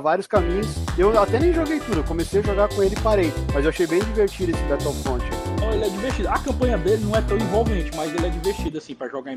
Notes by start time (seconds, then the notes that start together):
0.35 E2 D4 E4 F#4 G4 B4 D5, kick, closed hi-hat, tambourine
0.50 tambourine
0.62 D2, open hi-hat, tambourine
0.76 E2, tambourine
0.88 E1, kick, clap, closed hi-hat, tambourine
1.01 E4 G4 D5, closed hi-hat, tambourine
1.14 D4 F#4 G4 B4, open hi-hat, tambourine
1.28 G2, muted clean electric guitar stroke, closed hi-hat, tambourine
1.39 G2 E4 G4 E5, kick, closed hi-hat, tambourine
1.54 G2 D4 F#4 G4 B4, closed hi-hat, tambourine
1.66 open hi-hat, tambourine
1.80 E1 E4 G4 D5, tambourine
1.92 E1, kick, clap, closed hi-hat, tambourine
2.06 closed hi-hat, tambourine
2.19 open hi-hat, tambourine
2.32 E2, closed hi-hat, tambourine
2.44 A1 C4 E4 G4 A4 C5, kick, closed hi-hat, tambourine
2.59 tambourine
2.70 G2, open hi-hat, tambourine
2.84 A1, tambourine
2.97 A2, kick, clap, closed hi-hat, tambourine
3.10 G4 A4 C5, closed hi-hat, tambourine
3.23 C4 E4 G4 B4, open hi-hat, tambourine
3.36 C2, muted clean electric guitar stroke, closed hi-hat, tambourine
3.48 G4 A4 C5, kick, closed hi-hat, tambourine
3.63 closed hi-hat, tambourine
3.76 open hi-hat, tambourine
3.89 G4 A4 C5, tambourine
4.01 kick, clap, closed hi-hat, tambourine
4.15 closed hi-hat, tambourine
4.27 A1, open hi-hat, tambourine
4.41 A1, closed hi-hat, tambourine
4.53 D2 C4 D4 E4 F#4 A4 C5, kick, closed hi-hat, tambourine
4.68 tambourine
4.79 C2, open hi-hat, tambourine
4.93 D2, tambourine
5.05 D1, kick, clap, tambourine
5.19 D4 F#4 C5, closed hi-hat, tambourine
5.31 C4 E4 F#4 A4, open hi-hat, tambourine
5.45 F#2, muted clean electric guitar stroke, closed hi-hat, tambourine
5.57 F#2 D4 F#4 C5, kick, closed hi-hat, tambourine
5.71 F#2 C4 E4 F#4 A4, closed hi-hat, tambourine
5.83 open hi-hat, tambourine
5.97 D1 D4 F#4 C5, tambourine
6.10 D1, kick, clap, closed hi-hat, tambourine
6.23 closed hi-hat, tambourine
6.35 open hi-hat, tambourine
6.49 D2, closed hi-hat, tambourine
6.62 B1 B3 D4 F#4 A4 B4, kick, closed hi-hat, tambourine
6.76 tambourine
6.87 A2, open hi-hat, tambourine
7.02 B1, tambourine
7.14 B2, kick, clap, closed hi-hat, tambourine
7.28 D4 A4 B4, closed hi-hat, tambourine
7.40 B3 D4 F#4 A4 E5, open hi-hat, tambourine
7.54 D2, muted clean electric guitar stroke, closed hi-hat, tambourine
7.66 D4 A4 B4 D5, kick, closed hi-hat, tambourine
7.80 closed hi-hat, tambourine
7.92 E5, open hi-hat, tambourine
8.06 D4 A4 B4, closed hi-hat, tambourine
8.18 F#5, kick, clap, closed hi-hat, tambourine
8.32 closed hi-hat, tambourine
8.44 B1 A5, open hi-hat, tambourine
8.58 B1, closed hi-hat, tambourine